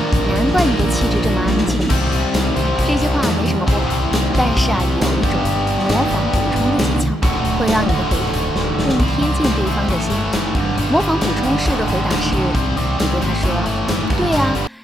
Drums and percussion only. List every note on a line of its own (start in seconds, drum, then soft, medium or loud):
0.13 kick loud
0.13 closed hi-hat loud
0.36 closed hi-hat medium
0.48 snare soft
0.58 snare loud
0.58 closed hi-hat loud
0.58 tambourine loud
0.79 kick medium
0.79 closed hi-hat medium
1.01 kick medium
1.01 closed hi-hat loud
1.14 snare soft
1.24 closed hi-hat medium
1.47 snare medium
1.58 snare medium
1.69 snare loud
1.80 snare medium
1.90 kick loud
1.90 closed hi-hat loud
1.90 crash loud
2.12 closed hi-hat medium
2.34 snare loud
2.34 closed hi-hat loud
2.34 tambourine loud
2.56 closed hi-hat medium
2.79 kick medium
2.79 closed hi-hat loud
3.01 closed hi-hat medium
3.23 snare loud
3.23 closed hi-hat loud
3.23 tambourine loud
3.46 closed hi-hat medium
3.68 kick loud
3.68 closed hi-hat loud
3.90 closed hi-hat medium
4.13 snare loud
4.13 closed hi-hat loud
4.13 tambourine loud
4.35 kick medium
4.35 closed hi-hat medium
4.57 kick medium
4.57 closed hi-hat medium
4.80 closed hi-hat medium
5.01 snare loud
5.01 closed hi-hat loud
5.01 tambourine loud
5.23 kick loud
5.23 closed hi-hat medium
5.45 closed hi-hat loud
5.67 closed hi-hat medium
5.79 snare soft
5.89 snare loud
5.89 closed hi-hat loud
5.89 tambourine loud
6.11 closed hi-hat medium
6.33 kick medium
6.33 closed hi-hat loud
6.56 closed hi-hat medium
6.79 snare loud
6.79 closed hi-hat loud
6.79 tambourine loud
7.00 closed hi-hat medium
7.23 kick loud
7.23 closed hi-hat loud
7.45 closed hi-hat medium
7.68 snare loud
7.68 closed hi-hat loud
7.68 tambourine loud
7.89 kick medium
7.89 closed hi-hat medium
8.11 kick medium
8.11 closed hi-hat loud
8.23 snare soft
8.34 closed hi-hat medium
8.56 snare medium
8.79 snare medium
8.89 snare medium
9.00 kick loud
9.00 closed hi-hat medium
9.22 closed hi-hat medium
9.44 snare loud
9.44 closed hi-hat medium
9.44 tambourine loud
9.67 closed hi-hat medium
9.88 kick medium
9.88 closed hi-hat medium
10.10 closed hi-hat medium
10.33 snare loud
10.33 closed hi-hat loud
10.33 tambourine loud
10.45 snare soft
10.55 kick loud
10.55 closed hi-hat medium
10.78 closed hi-hat loud
11.00 closed hi-hat medium
11.21 snare loud
11.21 closed hi-hat medium
11.21 tambourine loud
11.43 closed hi-hat medium
11.66 kick medium
11.66 closed hi-hat medium
11.88 closed hi-hat medium
12.10 snare loud
12.10 closed hi-hat loud
12.10 tambourine loud
12.33 kick medium
12.33 closed hi-hat medium
12.55 kick loud
12.55 closed hi-hat medium
12.77 closed hi-hat medium
13.00 snare loud
13.00 closed hi-hat medium
13.00 tambourine loud
13.22 closed hi-hat medium
13.43 kick medium
13.43 closed hi-hat medium
13.66 closed hi-hat medium
13.88 snare loud
13.88 closed hi-hat medium
13.88 tambourine loud
14.10 kick loud
14.10 closed hi-hat medium
14.32 closed hi-hat loud
14.55 closed hi-hat medium